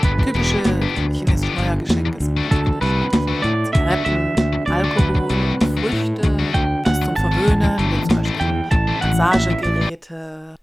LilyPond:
<<
  \new Staff \with { instrumentName = "Clean electric guitar" } { \time 4/4 \key d \mixolydian \tempo 4 = 97 b'2 r2 | a'8 b'4 d''8 e''8 e''4 d''8 | b'2 r8 g''8 fis''8 a''8~ | a''4. g''8 a''8 fis''8 e''8 d''8 | }
  \new Staff \with { instrumentName = "Distorted electric guitar" } { \time 4/4 \key d \mixolydian r8 <b d' g'>16 r8 <b d' g'>16 r8. <b d' g'>16 r4 r16 <a d' fis'>16 | r8 <a d' fis'>16 r8 <a d' fis'>16 r8. <a d' fis'>16 r4 r16 <a d' fis'>16 | r8 <a d' fis'>16 r8 <a d' fis'>16 r8. <a d' fis'>16 r4 r16 <a d' fis'>16 | r8 <e a c'>16 r8 <e a c'>16 r8. <e a c'>16 r4 r16 <e a c'>16 | }
  \new Staff \with { instrumentName = "Fingered electric bass" } { \clef bass \time 4/4 \key d \mixolydian g,,8 e,,8 g,,8 d,8 g,,8 g,,8 e,8 d,8 | d,8 c,8 d,8 a,8 d,8 d,8 d,8 d,8 | d,8 c,8 d,8 a,8 d,8 d,8 d,8 aes,,8 | a,,8 g,,8 a,,8 e,8 a,,8 a,,8 a,,8 a,,8 | }
  \new DrumStaff \with { instrumentName = "Drums" } \drummode { \time 4/4 <hh bd>16 bd16 hh8 <hh sn>8 hh8 <hh bd>8 hh8 <hh sn>8 hh8 | <hh bd>16 bd16 hh8 <hh sn>8 hh8 <hh bd>8 hh8 <hh sn>8 hh8 | <hh bd>16 bd16 hh8 <hh sn>8 hh8 <hh bd>8 <hh bd>8 <hh sn>8 hh8 | <hh bd>16 bd16 hh8 <hh sn>8 hh8 <hh bd>8 hh8 <hh sn>8 hh8 | }
>>